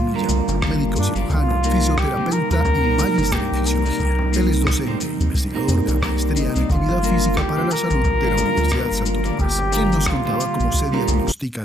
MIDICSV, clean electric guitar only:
0, 0, Header, 1, 2, 480
1, 0, Start_track
1, 0, Key_signature, -2, "minor"
1, 0, Tempo, 674157
1, 926, Time_signature, 4, 2, 24, 8
1, 8061, End_track
2, 0, Start_track
2, 0, Title_t, "Clean electric guitar"
2, 0, Program_c, 0, 27
2, 97, Note_on_c, 0, 55, 78
2, 102, Note_on_c, 0, 58, 76
2, 108, Note_on_c, 0, 62, 72
2, 108, Note_on_c, 0, 65, 73
2, 111, Note_on_c, 0, 70, 89
2, 418, Note_off_c, 0, 55, 0
2, 421, Note_off_c, 0, 58, 0
2, 422, Note_off_c, 0, 62, 0
2, 423, Note_off_c, 0, 65, 0
2, 425, Note_off_c, 0, 70, 0
2, 436, Note_on_c, 0, 55, 86
2, 439, Note_on_c, 0, 58, 81
2, 445, Note_on_c, 0, 62, 66
2, 447, Note_on_c, 0, 65, 78
2, 452, Note_on_c, 0, 70, 87
2, 786, Note_off_c, 0, 55, 0
2, 789, Note_off_c, 0, 58, 0
2, 790, Note_off_c, 0, 62, 0
2, 792, Note_off_c, 0, 65, 0
2, 794, Note_off_c, 0, 70, 0
2, 821, Note_on_c, 0, 55, 63
2, 823, Note_on_c, 0, 58, 60
2, 829, Note_on_c, 0, 62, 57
2, 830, Note_on_c, 0, 65, 57
2, 836, Note_on_c, 0, 74, 61
2, 905, Note_off_c, 0, 55, 0
2, 907, Note_off_c, 0, 58, 0
2, 908, Note_off_c, 0, 62, 0
2, 910, Note_off_c, 0, 65, 0
2, 912, Note_off_c, 0, 74, 0
2, 1160, Note_on_c, 0, 55, 65
2, 1164, Note_on_c, 0, 58, 59
2, 1167, Note_on_c, 0, 60, 61
2, 1170, Note_on_c, 0, 63, 61
2, 1174, Note_on_c, 0, 70, 75
2, 1508, Note_off_c, 0, 55, 0
2, 1510, Note_off_c, 0, 58, 0
2, 1512, Note_off_c, 0, 60, 0
2, 1514, Note_off_c, 0, 63, 0
2, 1516, Note_off_c, 0, 70, 0
2, 1540, Note_on_c, 0, 58, 63
2, 1541, Note_on_c, 0, 55, 60
2, 1545, Note_on_c, 0, 60, 68
2, 1548, Note_on_c, 0, 63, 64
2, 1553, Note_on_c, 0, 72, 71
2, 1624, Note_off_c, 0, 55, 0
2, 1625, Note_off_c, 0, 58, 0
2, 1627, Note_off_c, 0, 60, 0
2, 1629, Note_off_c, 0, 63, 0
2, 1630, Note_off_c, 0, 72, 0
2, 2017, Note_on_c, 0, 58, 72
2, 2018, Note_on_c, 0, 55, 73
2, 2023, Note_on_c, 0, 60, 68
2, 2023, Note_on_c, 0, 63, 79
2, 2029, Note_on_c, 0, 70, 93
2, 2337, Note_off_c, 0, 55, 0
2, 2338, Note_off_c, 0, 58, 0
2, 2340, Note_off_c, 0, 60, 0
2, 2341, Note_off_c, 0, 63, 0
2, 2344, Note_off_c, 0, 70, 0
2, 2361, Note_on_c, 0, 55, 86
2, 2364, Note_on_c, 0, 58, 86
2, 2368, Note_on_c, 0, 60, 71
2, 2369, Note_on_c, 0, 63, 81
2, 2373, Note_on_c, 0, 70, 97
2, 2709, Note_off_c, 0, 55, 0
2, 2711, Note_off_c, 0, 58, 0
2, 2712, Note_off_c, 0, 60, 0
2, 2713, Note_off_c, 0, 63, 0
2, 2715, Note_off_c, 0, 70, 0
2, 2739, Note_on_c, 0, 55, 65
2, 2741, Note_on_c, 0, 58, 61
2, 2747, Note_on_c, 0, 63, 64
2, 2748, Note_on_c, 0, 60, 52
2, 2752, Note_on_c, 0, 74, 56
2, 2824, Note_off_c, 0, 55, 0
2, 2826, Note_off_c, 0, 58, 0
2, 2827, Note_off_c, 0, 60, 0
2, 2829, Note_off_c, 0, 63, 0
2, 2830, Note_off_c, 0, 74, 0
2, 3078, Note_on_c, 0, 55, 68
2, 3081, Note_on_c, 0, 58, 65
2, 3088, Note_on_c, 0, 60, 51
2, 3090, Note_on_c, 0, 63, 59
2, 3093, Note_on_c, 0, 70, 69
2, 3427, Note_off_c, 0, 55, 0
2, 3430, Note_off_c, 0, 58, 0
2, 3431, Note_off_c, 0, 60, 0
2, 3433, Note_off_c, 0, 63, 0
2, 3435, Note_off_c, 0, 70, 0
2, 3458, Note_on_c, 0, 55, 68
2, 3461, Note_on_c, 0, 58, 66
2, 3466, Note_on_c, 0, 60, 60
2, 3470, Note_on_c, 0, 63, 62
2, 3473, Note_on_c, 0, 72, 72
2, 3544, Note_off_c, 0, 55, 0
2, 3546, Note_off_c, 0, 58, 0
2, 3548, Note_off_c, 0, 60, 0
2, 3550, Note_off_c, 0, 63, 0
2, 3551, Note_off_c, 0, 72, 0
2, 3939, Note_on_c, 0, 55, 76
2, 3945, Note_on_c, 0, 58, 77
2, 3950, Note_on_c, 0, 60, 71
2, 3950, Note_on_c, 0, 63, 77
2, 3954, Note_on_c, 0, 70, 87
2, 4259, Note_off_c, 0, 55, 0
2, 4262, Note_off_c, 0, 58, 0
2, 4263, Note_off_c, 0, 60, 0
2, 4265, Note_off_c, 0, 63, 0
2, 4266, Note_off_c, 0, 70, 0
2, 4282, Note_on_c, 0, 55, 76
2, 4282, Note_on_c, 0, 58, 83
2, 4285, Note_on_c, 0, 60, 81
2, 4287, Note_on_c, 0, 63, 73
2, 4294, Note_on_c, 0, 70, 85
2, 4628, Note_off_c, 0, 55, 0
2, 4630, Note_off_c, 0, 58, 0
2, 4631, Note_off_c, 0, 60, 0
2, 4633, Note_off_c, 0, 63, 0
2, 4634, Note_off_c, 0, 70, 0
2, 4657, Note_on_c, 0, 55, 62
2, 4663, Note_on_c, 0, 58, 61
2, 4665, Note_on_c, 0, 60, 61
2, 4672, Note_on_c, 0, 63, 49
2, 4673, Note_on_c, 0, 74, 67
2, 4744, Note_off_c, 0, 55, 0
2, 4746, Note_off_c, 0, 58, 0
2, 4748, Note_off_c, 0, 60, 0
2, 4749, Note_off_c, 0, 63, 0
2, 4751, Note_off_c, 0, 74, 0
2, 5003, Note_on_c, 0, 55, 72
2, 5007, Note_on_c, 0, 58, 65
2, 5010, Note_on_c, 0, 62, 61
2, 5016, Note_on_c, 0, 65, 52
2, 5017, Note_on_c, 0, 70, 76
2, 5350, Note_off_c, 0, 55, 0
2, 5352, Note_off_c, 0, 58, 0
2, 5354, Note_off_c, 0, 62, 0
2, 5355, Note_off_c, 0, 65, 0
2, 5357, Note_off_c, 0, 70, 0
2, 5379, Note_on_c, 0, 55, 71
2, 5383, Note_on_c, 0, 58, 66
2, 5386, Note_on_c, 0, 62, 67
2, 5391, Note_on_c, 0, 65, 52
2, 5391, Note_on_c, 0, 72, 83
2, 5465, Note_off_c, 0, 55, 0
2, 5466, Note_off_c, 0, 58, 0
2, 5469, Note_off_c, 0, 62, 0
2, 5470, Note_off_c, 0, 65, 0
2, 5471, Note_off_c, 0, 72, 0
2, 5856, Note_on_c, 0, 55, 78
2, 5859, Note_on_c, 0, 58, 70
2, 5863, Note_on_c, 0, 62, 71
2, 5867, Note_on_c, 0, 65, 77
2, 5873, Note_on_c, 0, 70, 79
2, 6177, Note_off_c, 0, 55, 0
2, 6179, Note_off_c, 0, 58, 0
2, 6181, Note_off_c, 0, 62, 0
2, 6184, Note_off_c, 0, 65, 0
2, 6184, Note_off_c, 0, 70, 0
2, 6198, Note_on_c, 0, 55, 96
2, 6203, Note_on_c, 0, 58, 77
2, 6205, Note_on_c, 0, 62, 79
2, 6207, Note_on_c, 0, 65, 80
2, 6213, Note_on_c, 0, 70, 77
2, 6548, Note_off_c, 0, 55, 0
2, 6549, Note_off_c, 0, 58, 0
2, 6551, Note_off_c, 0, 62, 0
2, 6552, Note_off_c, 0, 65, 0
2, 6554, Note_off_c, 0, 70, 0
2, 6575, Note_on_c, 0, 55, 62
2, 6580, Note_on_c, 0, 58, 51
2, 6580, Note_on_c, 0, 62, 54
2, 6587, Note_on_c, 0, 65, 56
2, 6588, Note_on_c, 0, 74, 71
2, 6663, Note_off_c, 0, 55, 0
2, 6664, Note_off_c, 0, 58, 0
2, 6666, Note_off_c, 0, 62, 0
2, 6667, Note_off_c, 0, 65, 0
2, 6669, Note_off_c, 0, 74, 0
2, 6918, Note_on_c, 0, 55, 74
2, 6923, Note_on_c, 0, 58, 57
2, 6923, Note_on_c, 0, 62, 58
2, 6925, Note_on_c, 0, 65, 67
2, 6932, Note_on_c, 0, 70, 65
2, 7268, Note_off_c, 0, 55, 0
2, 7268, Note_off_c, 0, 58, 0
2, 7270, Note_off_c, 0, 62, 0
2, 7272, Note_off_c, 0, 65, 0
2, 7273, Note_off_c, 0, 70, 0
2, 7296, Note_on_c, 0, 55, 74
2, 7300, Note_on_c, 0, 58, 57
2, 7302, Note_on_c, 0, 62, 67
2, 7308, Note_on_c, 0, 72, 79
2, 7309, Note_on_c, 0, 65, 56
2, 7383, Note_off_c, 0, 55, 0
2, 7384, Note_off_c, 0, 58, 0
2, 7387, Note_off_c, 0, 62, 0
2, 7388, Note_off_c, 0, 65, 0
2, 7389, Note_off_c, 0, 72, 0
2, 7776, Note_on_c, 0, 55, 85
2, 7781, Note_on_c, 0, 58, 77
2, 7787, Note_on_c, 0, 62, 64
2, 7787, Note_on_c, 0, 65, 76
2, 7790, Note_on_c, 0, 70, 89
2, 8061, Note_off_c, 0, 55, 0
2, 8061, Note_off_c, 0, 58, 0
2, 8061, Note_off_c, 0, 62, 0
2, 8061, Note_off_c, 0, 65, 0
2, 8061, Note_off_c, 0, 70, 0
2, 8061, End_track
0, 0, End_of_file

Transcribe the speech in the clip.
Millán, médico cirujano, fisioterapeuta y magíster en fisiología. Él es docente e investigador de la maestría en actividad física para la salud de la Universidad Santo Tomás, quien nos contaba cómo se diagnostica